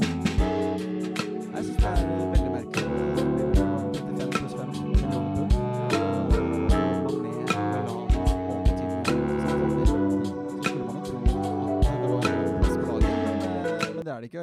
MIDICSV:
0, 0, Header, 1, 5, 480
1, 0, Start_track
1, 0, Tempo, 789474
1, 231, Time_signature, 4, 2, 24, 8
1, 8525, End_track
2, 0, Start_track
2, 0, Title_t, "Tine electric piano"
2, 0, Program_c, 0, 4
2, 0, Control_c, 0, 64, 127
2, 0, Note_on_c, 0, 52, 54
2, 0, Note_on_c, 0, 56, 49
2, 0, Note_on_c, 0, 57, 48
2, 0, Note_on_c, 0, 59, 52
2, 0, Note_on_c, 0, 66, 69
2, 0, Note_on_c, 0, 78, 87
2, 90, Note_off_c, 0, 52, 0
2, 92, Note_off_c, 0, 56, 0
2, 93, Note_off_c, 0, 57, 0
2, 94, Note_off_c, 0, 59, 0
2, 231, Note_on_c, 0, 54, 82
2, 237, Note_on_c, 0, 63, 71
2, 239, Note_on_c, 0, 68, 77
2, 240, Control_c, 0, 64, 0
2, 244, Note_off_c, 0, 78, 0
2, 245, Note_on_c, 0, 69, 86
2, 246, Note_off_c, 0, 66, 0
2, 329, Control_c, 0, 64, 127
2, 1078, Note_off_c, 0, 54, 0
2, 1081, Note_off_c, 0, 63, 0
2, 1082, Note_off_c, 0, 68, 0
2, 1085, Note_off_c, 0, 69, 0
2, 1673, Note_on_c, 0, 50, 89
2, 1679, Note_on_c, 0, 60, 82
2, 1680, Control_c, 0, 64, 0
2, 1683, Note_on_c, 0, 64, 76
2, 1684, Note_on_c, 0, 66, 85
2, 1688, Note_on_c, 0, 71, 92
2, 1802, Control_c, 0, 64, 127
2, 1885, Note_off_c, 0, 50, 0
2, 1888, Note_off_c, 0, 60, 0
2, 1890, Note_off_c, 0, 64, 0
2, 1890, Note_off_c, 0, 66, 0
2, 1892, Note_off_c, 0, 71, 0
2, 1915, Note_on_c, 0, 50, 72
2, 1920, Note_on_c, 0, 60, 67
2, 1920, Note_on_c, 0, 64, 67
2, 1926, Note_on_c, 0, 66, 66
2, 1930, Note_on_c, 0, 72, 85
2, 2126, Note_off_c, 0, 50, 0
2, 2129, Note_off_c, 0, 60, 0
2, 2129, Note_off_c, 0, 64, 0
2, 2131, Note_off_c, 0, 66, 0
2, 2134, Note_off_c, 0, 72, 0
2, 2154, Note_on_c, 0, 55, 84
2, 2159, Control_c, 0, 64, 0
2, 2161, Note_on_c, 0, 62, 75
2, 2163, Note_on_c, 0, 66, 74
2, 2169, Note_on_c, 0, 71, 94
2, 2271, Control_c, 0, 64, 127
2, 3000, Note_off_c, 0, 55, 0
2, 3003, Note_off_c, 0, 62, 0
2, 3004, Note_off_c, 0, 66, 0
2, 3007, Note_off_c, 0, 71, 0
2, 3588, Note_on_c, 0, 55, 90
2, 3591, Note_on_c, 0, 64, 89
2, 3596, Note_on_c, 0, 69, 88
2, 3600, Control_c, 0, 64, 0
2, 3602, Note_on_c, 0, 70, 100
2, 3686, Control_c, 0, 64, 127
2, 3802, Note_off_c, 0, 55, 0
2, 3804, Note_off_c, 0, 64, 0
2, 3807, Note_off_c, 0, 69, 0
2, 3809, Note_off_c, 0, 70, 0
2, 3833, Note_on_c, 0, 55, 86
2, 3836, Note_on_c, 0, 64, 73
2, 3840, Note_on_c, 0, 69, 74
2, 3845, Note_on_c, 0, 70, 87
2, 4045, Note_off_c, 0, 55, 0
2, 4046, Note_off_c, 0, 64, 0
2, 4049, Note_off_c, 0, 69, 0
2, 4051, Note_off_c, 0, 70, 0
2, 4069, Note_on_c, 0, 54, 82
2, 4073, Note_on_c, 0, 63, 78
2, 4078, Note_on_c, 0, 68, 82
2, 4080, Control_c, 0, 64, 0
2, 4085, Note_on_c, 0, 69, 94
2, 4192, Control_c, 0, 64, 127
2, 4917, Note_off_c, 0, 54, 0
2, 4919, Note_off_c, 0, 63, 0
2, 4922, Note_off_c, 0, 68, 0
2, 4925, Note_off_c, 0, 69, 0
2, 5512, Note_on_c, 0, 50, 87
2, 5514, Note_on_c, 0, 60, 88
2, 5517, Note_on_c, 0, 64, 82
2, 5520, Control_c, 0, 64, 0
2, 5520, Note_on_c, 0, 66, 77
2, 5526, Note_on_c, 0, 71, 102
2, 5627, Control_c, 0, 64, 127
2, 5724, Note_off_c, 0, 50, 0
2, 5725, Note_off_c, 0, 60, 0
2, 5727, Note_off_c, 0, 64, 0
2, 5729, Note_off_c, 0, 66, 0
2, 5731, Note_off_c, 0, 71, 0
2, 5750, Note_on_c, 0, 50, 86
2, 5753, Note_on_c, 0, 60, 69
2, 5757, Note_on_c, 0, 64, 71
2, 5764, Note_on_c, 0, 66, 70
2, 5765, Note_on_c, 0, 71, 87
2, 5963, Note_off_c, 0, 50, 0
2, 5965, Note_off_c, 0, 60, 0
2, 5967, Note_off_c, 0, 64, 0
2, 5970, Note_off_c, 0, 66, 0
2, 5971, Note_off_c, 0, 71, 0
2, 5994, Note_on_c, 0, 55, 77
2, 5997, Note_on_c, 0, 62, 80
2, 5999, Control_c, 0, 64, 0
2, 6002, Note_on_c, 0, 66, 69
2, 6005, Note_on_c, 0, 69, 72
2, 6044, Note_on_c, 0, 71, 83
2, 6045, Note_off_c, 0, 69, 0
2, 6098, Control_c, 0, 64, 127
2, 6714, Note_off_c, 0, 62, 0
2, 6716, Note_off_c, 0, 66, 0
2, 6738, Note_off_c, 0, 71, 0
2, 6840, Note_off_c, 0, 55, 0
2, 6858, Note_on_c, 0, 79, 56
2, 6863, Note_on_c, 0, 71, 50
2, 6949, Note_off_c, 0, 79, 0
2, 6952, Note_off_c, 0, 71, 0
2, 6955, Note_on_c, 0, 78, 64
2, 6960, Note_on_c, 0, 69, 51
2, 7088, Note_off_c, 0, 78, 0
2, 7090, Note_off_c, 0, 69, 0
2, 7096, Note_on_c, 0, 76, 62
2, 7101, Note_on_c, 0, 67, 53
2, 7188, Note_off_c, 0, 76, 0
2, 7191, Note_off_c, 0, 67, 0
2, 7202, Note_on_c, 0, 74, 64
2, 7204, Note_on_c, 0, 66, 54
2, 7331, Note_off_c, 0, 74, 0
2, 7332, Note_off_c, 0, 66, 0
2, 7341, Note_on_c, 0, 71, 57
2, 7343, Note_on_c, 0, 62, 48
2, 7430, Note_on_c, 0, 54, 88
2, 7430, Note_on_c, 0, 64, 78
2, 7434, Note_on_c, 0, 68, 77
2, 7435, Note_off_c, 0, 71, 0
2, 7438, Control_c, 0, 64, 0
2, 7439, Note_on_c, 0, 69, 89
2, 7442, Note_on_c, 0, 71, 97
2, 7561, Control_c, 0, 64, 127
2, 7566, Note_off_c, 0, 62, 0
2, 7643, Note_off_c, 0, 54, 0
2, 7644, Note_off_c, 0, 64, 0
2, 7645, Note_off_c, 0, 68, 0
2, 7648, Note_off_c, 0, 69, 0
2, 7649, Note_off_c, 0, 71, 0
2, 7666, Note_on_c, 0, 66, 75
2, 7673, Note_on_c, 0, 64, 72
2, 7675, Note_on_c, 0, 68, 71
2, 7678, Note_on_c, 0, 69, 69
2, 7682, Note_on_c, 0, 71, 87
2, 7882, Note_off_c, 0, 66, 0
2, 7885, Note_off_c, 0, 64, 0
2, 7886, Note_off_c, 0, 68, 0
2, 7888, Note_off_c, 0, 69, 0
2, 7889, Note_off_c, 0, 71, 0
2, 7911, Note_on_c, 0, 56, 46
2, 7914, Note_on_c, 0, 69, 83
2, 7916, Note_on_c, 0, 57, 43
2, 7918, Control_c, 0, 64, 0
2, 7920, Note_on_c, 0, 63, 57
2, 8036, Control_c, 0, 64, 127
2, 8058, Note_off_c, 0, 69, 0
2, 8058, Note_on_c, 0, 73, 90
2, 8294, Note_on_c, 0, 71, 91
2, 8303, Note_off_c, 0, 73, 0
2, 8525, Note_off_c, 0, 56, 0
2, 8525, Note_off_c, 0, 57, 0
2, 8525, Note_off_c, 0, 63, 0
2, 8525, Note_off_c, 0, 71, 0
2, 8525, End_track
3, 0, Start_track
3, 0, Title_t, "String machine"
3, 0, Program_c, 1, 50
3, 235, Note_on_c, 1, 66, 96
3, 237, Note_on_c, 1, 51, 85
3, 237, Note_on_c, 1, 57, 76
3, 239, Note_on_c, 1, 54, 72
3, 1659, Note_off_c, 1, 66, 0
3, 1660, Note_off_c, 1, 51, 0
3, 1660, Note_off_c, 1, 57, 0
3, 1661, Note_off_c, 1, 54, 0
3, 1666, Note_on_c, 1, 48, 66
3, 1668, Note_on_c, 1, 64, 79
3, 1669, Note_on_c, 1, 57, 71
3, 1670, Note_on_c, 1, 54, 63
3, 2144, Note_off_c, 1, 48, 0
3, 2145, Note_off_c, 1, 64, 0
3, 2146, Note_off_c, 1, 54, 0
3, 2155, Note_on_c, 1, 50, 76
3, 2155, Note_on_c, 1, 66, 89
3, 2157, Note_on_c, 1, 55, 76
3, 3571, Note_off_c, 1, 57, 0
3, 3579, Note_off_c, 1, 50, 0
3, 3579, Note_off_c, 1, 66, 0
3, 3580, Note_off_c, 1, 55, 0
3, 3586, Note_on_c, 1, 52, 70
3, 3588, Note_on_c, 1, 67, 87
3, 3590, Note_on_c, 1, 58, 70
3, 4060, Note_on_c, 1, 51, 83
3, 4060, Note_on_c, 1, 66, 89
3, 4061, Note_on_c, 1, 54, 69
3, 4064, Note_off_c, 1, 52, 0
3, 4065, Note_off_c, 1, 67, 0
3, 4066, Note_off_c, 1, 58, 0
3, 5491, Note_off_c, 1, 51, 0
3, 5491, Note_off_c, 1, 66, 0
3, 5492, Note_off_c, 1, 54, 0
3, 5501, Note_on_c, 1, 54, 65
3, 5502, Note_on_c, 1, 64, 80
3, 5503, Note_on_c, 1, 71, 76
3, 5506, Note_on_c, 1, 48, 69
3, 5981, Note_off_c, 1, 54, 0
3, 5982, Note_off_c, 1, 64, 0
3, 5983, Note_on_c, 1, 55, 77
3, 5984, Note_off_c, 1, 48, 0
3, 5984, Note_on_c, 1, 66, 93
3, 5988, Note_on_c, 1, 50, 84
3, 7413, Note_off_c, 1, 55, 0
3, 7413, Note_off_c, 1, 66, 0
3, 7415, Note_off_c, 1, 50, 0
3, 7423, Note_on_c, 1, 80, 72
3, 7425, Note_on_c, 1, 52, 68
3, 7427, Note_on_c, 1, 57, 71
3, 7883, Note_off_c, 1, 71, 0
3, 7902, Note_off_c, 1, 80, 0
3, 7903, Note_off_c, 1, 52, 0
3, 7904, Note_off_c, 1, 57, 0
3, 8525, End_track
4, 0, Start_track
4, 0, Title_t, "Bass clarinet"
4, 0, Program_c, 2, 71
4, 7, Note_on_c, 2, 41, 72
4, 218, Note_off_c, 2, 41, 0
4, 240, Note_on_c, 2, 42, 88
4, 455, Note_off_c, 2, 42, 0
4, 968, Note_on_c, 2, 44, 43
4, 1021, Note_off_c, 2, 44, 0
4, 1096, Note_on_c, 2, 44, 84
4, 1198, Note_on_c, 2, 42, 91
4, 1207, Note_off_c, 2, 44, 0
4, 1413, Note_off_c, 2, 42, 0
4, 1440, Note_on_c, 2, 42, 77
4, 1565, Note_off_c, 2, 42, 0
4, 1687, Note_on_c, 2, 38, 96
4, 2135, Note_off_c, 2, 38, 0
4, 2161, Note_on_c, 2, 43, 92
4, 2375, Note_off_c, 2, 43, 0
4, 2883, Note_on_c, 2, 43, 46
4, 2937, Note_off_c, 2, 43, 0
4, 3013, Note_on_c, 2, 43, 78
4, 3355, Note_on_c, 2, 47, 84
4, 3364, Note_off_c, 2, 43, 0
4, 3572, Note_off_c, 2, 47, 0
4, 3602, Note_on_c, 2, 43, 100
4, 3841, Note_on_c, 2, 41, 87
4, 3850, Note_off_c, 2, 43, 0
4, 4055, Note_off_c, 2, 41, 0
4, 4076, Note_on_c, 2, 42, 100
4, 4292, Note_off_c, 2, 42, 0
4, 4565, Note_on_c, 2, 44, 96
4, 4777, Note_off_c, 2, 44, 0
4, 4930, Note_on_c, 2, 42, 80
4, 5246, Note_off_c, 2, 42, 0
4, 5273, Note_on_c, 2, 42, 90
4, 5526, Note_on_c, 2, 38, 101
4, 5535, Note_off_c, 2, 42, 0
4, 5974, Note_off_c, 2, 38, 0
4, 5996, Note_on_c, 2, 43, 86
4, 6213, Note_off_c, 2, 43, 0
4, 6726, Note_on_c, 2, 43, 45
4, 6779, Note_off_c, 2, 43, 0
4, 6855, Note_on_c, 2, 43, 89
4, 7168, Note_off_c, 2, 43, 0
4, 7194, Note_on_c, 2, 47, 78
4, 7412, Note_off_c, 2, 47, 0
4, 7442, Note_on_c, 2, 42, 96
4, 7655, Note_off_c, 2, 42, 0
4, 7680, Note_on_c, 2, 41, 74
4, 7894, Note_off_c, 2, 41, 0
4, 7919, Note_on_c, 2, 42, 95
4, 8272, Note_off_c, 2, 42, 0
4, 8525, End_track
5, 0, Start_track
5, 0, Title_t, "Drums"
5, 9, Note_on_c, 9, 38, 80
5, 69, Note_off_c, 9, 38, 0
5, 129, Note_on_c, 9, 82, 49
5, 151, Note_on_c, 9, 38, 83
5, 189, Note_off_c, 9, 82, 0
5, 212, Note_off_c, 9, 38, 0
5, 231, Note_on_c, 9, 36, 92
5, 232, Note_on_c, 9, 49, 85
5, 236, Note_on_c, 9, 82, 54
5, 291, Note_off_c, 9, 36, 0
5, 293, Note_off_c, 9, 49, 0
5, 297, Note_off_c, 9, 82, 0
5, 376, Note_on_c, 9, 82, 44
5, 436, Note_off_c, 9, 82, 0
5, 474, Note_on_c, 9, 42, 63
5, 488, Note_on_c, 9, 37, 38
5, 535, Note_off_c, 9, 42, 0
5, 548, Note_off_c, 9, 37, 0
5, 609, Note_on_c, 9, 82, 41
5, 628, Note_on_c, 9, 37, 38
5, 670, Note_off_c, 9, 82, 0
5, 689, Note_off_c, 9, 37, 0
5, 703, Note_on_c, 9, 42, 58
5, 706, Note_on_c, 9, 26, 56
5, 706, Note_on_c, 9, 82, 56
5, 725, Note_on_c, 9, 37, 102
5, 764, Note_off_c, 9, 42, 0
5, 767, Note_off_c, 9, 26, 0
5, 767, Note_off_c, 9, 82, 0
5, 786, Note_off_c, 9, 37, 0
5, 856, Note_on_c, 9, 82, 40
5, 917, Note_off_c, 9, 82, 0
5, 949, Note_on_c, 9, 82, 41
5, 961, Note_on_c, 9, 46, 44
5, 1009, Note_off_c, 9, 82, 0
5, 1022, Note_off_c, 9, 46, 0
5, 1087, Note_on_c, 9, 36, 92
5, 1089, Note_on_c, 9, 82, 50
5, 1102, Note_on_c, 9, 42, 51
5, 1105, Note_on_c, 9, 37, 35
5, 1148, Note_off_c, 9, 36, 0
5, 1150, Note_off_c, 9, 82, 0
5, 1163, Note_off_c, 9, 42, 0
5, 1166, Note_off_c, 9, 37, 0
5, 1183, Note_on_c, 9, 82, 50
5, 1191, Note_on_c, 9, 36, 70
5, 1192, Note_on_c, 9, 42, 70
5, 1244, Note_off_c, 9, 82, 0
5, 1252, Note_off_c, 9, 36, 0
5, 1253, Note_off_c, 9, 42, 0
5, 1333, Note_on_c, 9, 82, 35
5, 1393, Note_off_c, 9, 82, 0
5, 1427, Note_on_c, 9, 42, 58
5, 1430, Note_on_c, 9, 36, 84
5, 1488, Note_off_c, 9, 42, 0
5, 1491, Note_off_c, 9, 36, 0
5, 1573, Note_on_c, 9, 82, 40
5, 1634, Note_off_c, 9, 82, 0
5, 1665, Note_on_c, 9, 26, 55
5, 1665, Note_on_c, 9, 82, 60
5, 1666, Note_on_c, 9, 42, 79
5, 1686, Note_on_c, 9, 37, 105
5, 1726, Note_off_c, 9, 26, 0
5, 1726, Note_off_c, 9, 82, 0
5, 1727, Note_off_c, 9, 42, 0
5, 1747, Note_off_c, 9, 37, 0
5, 1807, Note_on_c, 9, 82, 42
5, 1868, Note_off_c, 9, 82, 0
5, 1914, Note_on_c, 9, 82, 44
5, 1928, Note_on_c, 9, 42, 65
5, 1931, Note_on_c, 9, 37, 34
5, 1975, Note_off_c, 9, 82, 0
5, 1989, Note_off_c, 9, 42, 0
5, 1992, Note_off_c, 9, 37, 0
5, 2053, Note_on_c, 9, 82, 49
5, 2114, Note_off_c, 9, 82, 0
5, 2152, Note_on_c, 9, 36, 94
5, 2157, Note_on_c, 9, 82, 51
5, 2160, Note_on_c, 9, 42, 76
5, 2213, Note_off_c, 9, 36, 0
5, 2218, Note_off_c, 9, 82, 0
5, 2221, Note_off_c, 9, 42, 0
5, 2297, Note_on_c, 9, 82, 43
5, 2358, Note_off_c, 9, 82, 0
5, 2394, Note_on_c, 9, 42, 62
5, 2407, Note_on_c, 9, 37, 37
5, 2455, Note_off_c, 9, 42, 0
5, 2468, Note_off_c, 9, 37, 0
5, 2529, Note_on_c, 9, 82, 43
5, 2550, Note_on_c, 9, 37, 39
5, 2552, Note_on_c, 9, 42, 48
5, 2590, Note_off_c, 9, 82, 0
5, 2611, Note_off_c, 9, 37, 0
5, 2613, Note_off_c, 9, 42, 0
5, 2624, Note_on_c, 9, 42, 61
5, 2627, Note_on_c, 9, 26, 55
5, 2627, Note_on_c, 9, 82, 55
5, 2646, Note_on_c, 9, 37, 114
5, 2685, Note_off_c, 9, 42, 0
5, 2688, Note_off_c, 9, 26, 0
5, 2688, Note_off_c, 9, 82, 0
5, 2707, Note_off_c, 9, 37, 0
5, 2776, Note_on_c, 9, 82, 40
5, 2836, Note_off_c, 9, 82, 0
5, 2866, Note_on_c, 9, 82, 37
5, 2881, Note_on_c, 9, 42, 68
5, 2926, Note_off_c, 9, 82, 0
5, 2942, Note_off_c, 9, 42, 0
5, 3006, Note_on_c, 9, 36, 94
5, 3009, Note_on_c, 9, 82, 45
5, 3022, Note_on_c, 9, 42, 48
5, 3024, Note_on_c, 9, 37, 37
5, 3067, Note_off_c, 9, 36, 0
5, 3070, Note_off_c, 9, 82, 0
5, 3083, Note_off_c, 9, 42, 0
5, 3085, Note_off_c, 9, 37, 0
5, 3105, Note_on_c, 9, 82, 53
5, 3114, Note_on_c, 9, 42, 60
5, 3166, Note_off_c, 9, 82, 0
5, 3174, Note_off_c, 9, 42, 0
5, 3254, Note_on_c, 9, 82, 37
5, 3314, Note_off_c, 9, 82, 0
5, 3344, Note_on_c, 9, 42, 56
5, 3348, Note_on_c, 9, 36, 94
5, 3404, Note_off_c, 9, 42, 0
5, 3409, Note_off_c, 9, 36, 0
5, 3489, Note_on_c, 9, 82, 44
5, 3550, Note_off_c, 9, 82, 0
5, 3586, Note_on_c, 9, 42, 86
5, 3588, Note_on_c, 9, 26, 58
5, 3588, Note_on_c, 9, 82, 54
5, 3606, Note_on_c, 9, 37, 113
5, 3647, Note_off_c, 9, 42, 0
5, 3649, Note_off_c, 9, 26, 0
5, 3649, Note_off_c, 9, 82, 0
5, 3667, Note_off_c, 9, 37, 0
5, 3726, Note_on_c, 9, 82, 45
5, 3787, Note_off_c, 9, 82, 0
5, 3830, Note_on_c, 9, 82, 44
5, 3834, Note_on_c, 9, 36, 94
5, 3843, Note_on_c, 9, 42, 68
5, 3846, Note_on_c, 9, 37, 33
5, 3891, Note_off_c, 9, 82, 0
5, 3895, Note_off_c, 9, 36, 0
5, 3903, Note_off_c, 9, 42, 0
5, 3907, Note_off_c, 9, 37, 0
5, 3971, Note_on_c, 9, 82, 50
5, 4032, Note_off_c, 9, 82, 0
5, 4068, Note_on_c, 9, 36, 97
5, 4071, Note_on_c, 9, 42, 76
5, 4077, Note_on_c, 9, 82, 54
5, 4129, Note_off_c, 9, 36, 0
5, 4132, Note_off_c, 9, 42, 0
5, 4137, Note_off_c, 9, 82, 0
5, 4217, Note_on_c, 9, 82, 41
5, 4278, Note_off_c, 9, 82, 0
5, 4308, Note_on_c, 9, 42, 64
5, 4369, Note_off_c, 9, 42, 0
5, 4452, Note_on_c, 9, 82, 43
5, 4512, Note_off_c, 9, 82, 0
5, 4540, Note_on_c, 9, 42, 58
5, 4548, Note_on_c, 9, 26, 55
5, 4548, Note_on_c, 9, 82, 59
5, 4562, Note_on_c, 9, 37, 112
5, 4601, Note_off_c, 9, 42, 0
5, 4609, Note_off_c, 9, 26, 0
5, 4609, Note_off_c, 9, 82, 0
5, 4623, Note_off_c, 9, 37, 0
5, 4695, Note_on_c, 9, 82, 43
5, 4756, Note_off_c, 9, 82, 0
5, 4785, Note_on_c, 9, 82, 40
5, 4795, Note_on_c, 9, 42, 67
5, 4846, Note_off_c, 9, 82, 0
5, 4856, Note_off_c, 9, 42, 0
5, 4922, Note_on_c, 9, 36, 90
5, 4926, Note_on_c, 9, 82, 48
5, 4939, Note_on_c, 9, 37, 38
5, 4983, Note_off_c, 9, 36, 0
5, 4986, Note_off_c, 9, 82, 0
5, 5000, Note_off_c, 9, 37, 0
5, 5018, Note_on_c, 9, 82, 60
5, 5026, Note_on_c, 9, 36, 77
5, 5027, Note_on_c, 9, 42, 71
5, 5079, Note_off_c, 9, 82, 0
5, 5087, Note_off_c, 9, 36, 0
5, 5088, Note_off_c, 9, 42, 0
5, 5169, Note_on_c, 9, 82, 34
5, 5229, Note_off_c, 9, 82, 0
5, 5261, Note_on_c, 9, 42, 65
5, 5265, Note_on_c, 9, 36, 96
5, 5322, Note_off_c, 9, 42, 0
5, 5325, Note_off_c, 9, 36, 0
5, 5409, Note_on_c, 9, 82, 43
5, 5470, Note_off_c, 9, 82, 0
5, 5500, Note_on_c, 9, 42, 84
5, 5503, Note_on_c, 9, 26, 58
5, 5503, Note_on_c, 9, 82, 55
5, 5520, Note_on_c, 9, 37, 107
5, 5561, Note_off_c, 9, 42, 0
5, 5564, Note_off_c, 9, 26, 0
5, 5564, Note_off_c, 9, 82, 0
5, 5581, Note_off_c, 9, 37, 0
5, 5644, Note_on_c, 9, 82, 43
5, 5705, Note_off_c, 9, 82, 0
5, 5746, Note_on_c, 9, 82, 44
5, 5764, Note_on_c, 9, 42, 73
5, 5767, Note_on_c, 9, 37, 36
5, 5807, Note_off_c, 9, 82, 0
5, 5825, Note_off_c, 9, 42, 0
5, 5828, Note_off_c, 9, 37, 0
5, 5893, Note_on_c, 9, 82, 49
5, 5954, Note_off_c, 9, 82, 0
5, 5989, Note_on_c, 9, 36, 97
5, 5995, Note_on_c, 9, 42, 71
5, 5997, Note_on_c, 9, 82, 55
5, 6050, Note_off_c, 9, 36, 0
5, 6056, Note_off_c, 9, 42, 0
5, 6058, Note_off_c, 9, 82, 0
5, 6141, Note_on_c, 9, 82, 47
5, 6202, Note_off_c, 9, 82, 0
5, 6228, Note_on_c, 9, 42, 62
5, 6289, Note_off_c, 9, 42, 0
5, 6377, Note_on_c, 9, 82, 43
5, 6438, Note_off_c, 9, 82, 0
5, 6460, Note_on_c, 9, 42, 65
5, 6472, Note_on_c, 9, 26, 56
5, 6472, Note_on_c, 9, 82, 57
5, 6482, Note_on_c, 9, 37, 109
5, 6521, Note_off_c, 9, 42, 0
5, 6533, Note_off_c, 9, 26, 0
5, 6533, Note_off_c, 9, 82, 0
5, 6542, Note_off_c, 9, 37, 0
5, 6621, Note_on_c, 9, 82, 41
5, 6682, Note_off_c, 9, 82, 0
5, 6713, Note_on_c, 9, 82, 38
5, 6718, Note_on_c, 9, 42, 67
5, 6774, Note_off_c, 9, 82, 0
5, 6779, Note_off_c, 9, 42, 0
5, 6845, Note_on_c, 9, 36, 87
5, 6855, Note_on_c, 9, 82, 48
5, 6861, Note_on_c, 9, 42, 51
5, 6906, Note_off_c, 9, 36, 0
5, 6916, Note_off_c, 9, 82, 0
5, 6922, Note_off_c, 9, 42, 0
5, 6949, Note_on_c, 9, 82, 57
5, 6953, Note_on_c, 9, 42, 69
5, 7009, Note_off_c, 9, 82, 0
5, 7013, Note_off_c, 9, 42, 0
5, 7097, Note_on_c, 9, 82, 35
5, 7158, Note_off_c, 9, 82, 0
5, 7188, Note_on_c, 9, 36, 90
5, 7188, Note_on_c, 9, 42, 61
5, 7199, Note_on_c, 9, 82, 47
5, 7249, Note_off_c, 9, 36, 0
5, 7249, Note_off_c, 9, 42, 0
5, 7260, Note_off_c, 9, 82, 0
5, 7341, Note_on_c, 9, 82, 43
5, 7402, Note_off_c, 9, 82, 0
5, 7427, Note_on_c, 9, 42, 79
5, 7433, Note_on_c, 9, 26, 53
5, 7433, Note_on_c, 9, 82, 53
5, 7448, Note_on_c, 9, 37, 104
5, 7488, Note_off_c, 9, 42, 0
5, 7494, Note_off_c, 9, 26, 0
5, 7494, Note_off_c, 9, 82, 0
5, 7508, Note_off_c, 9, 37, 0
5, 7577, Note_on_c, 9, 82, 46
5, 7637, Note_off_c, 9, 82, 0
5, 7674, Note_on_c, 9, 36, 89
5, 7683, Note_on_c, 9, 42, 68
5, 7687, Note_on_c, 9, 37, 34
5, 7735, Note_off_c, 9, 36, 0
5, 7744, Note_off_c, 9, 42, 0
5, 7747, Note_off_c, 9, 37, 0
5, 7814, Note_on_c, 9, 82, 49
5, 7874, Note_off_c, 9, 82, 0
5, 7910, Note_on_c, 9, 36, 89
5, 7910, Note_on_c, 9, 49, 90
5, 7919, Note_on_c, 9, 82, 54
5, 7970, Note_off_c, 9, 36, 0
5, 7970, Note_off_c, 9, 49, 0
5, 7980, Note_off_c, 9, 82, 0
5, 8063, Note_on_c, 9, 82, 44
5, 8124, Note_off_c, 9, 82, 0
5, 8149, Note_on_c, 9, 42, 54
5, 8162, Note_on_c, 9, 37, 34
5, 8210, Note_off_c, 9, 42, 0
5, 8223, Note_off_c, 9, 37, 0
5, 8297, Note_on_c, 9, 82, 44
5, 8310, Note_on_c, 9, 37, 36
5, 8358, Note_off_c, 9, 82, 0
5, 8371, Note_off_c, 9, 37, 0
5, 8385, Note_on_c, 9, 42, 58
5, 8394, Note_on_c, 9, 26, 55
5, 8394, Note_on_c, 9, 82, 56
5, 8406, Note_on_c, 9, 37, 103
5, 8445, Note_off_c, 9, 42, 0
5, 8455, Note_off_c, 9, 26, 0
5, 8455, Note_off_c, 9, 82, 0
5, 8467, Note_off_c, 9, 37, 0
5, 8525, End_track
0, 0, End_of_file